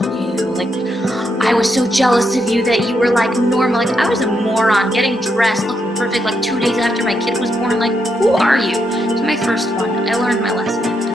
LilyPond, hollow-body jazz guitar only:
\new Staff \with { instrumentName = "Hollow-body jazz guitar" } { \time 4/4 \key g \dorian \tempo 4 = 86 <g b c' e' a'>4. <g b c' e' a'>2~ <g b c' e' a'>8 | <g b c' e' a'>4. <g b c' e' a'>2~ <g b c' e' a'>8 | <g bes d' f' a''>4. <g bes d' f' a''>2~ <g bes d' f' a''>8 | <g bes d' f' a''>4. <g bes d' f' a''>4.~ <g bes d' f' a''>16 <g bes d' f' bes'>16 <g bes d' f' a''>8 | }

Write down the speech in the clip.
you. Like, I was so jealous of you that you were like normal. Like, I was a moron getting dressed, looking perfect, like two days after my kid was born. Like, who are you? So, my first one, I learned my lesson after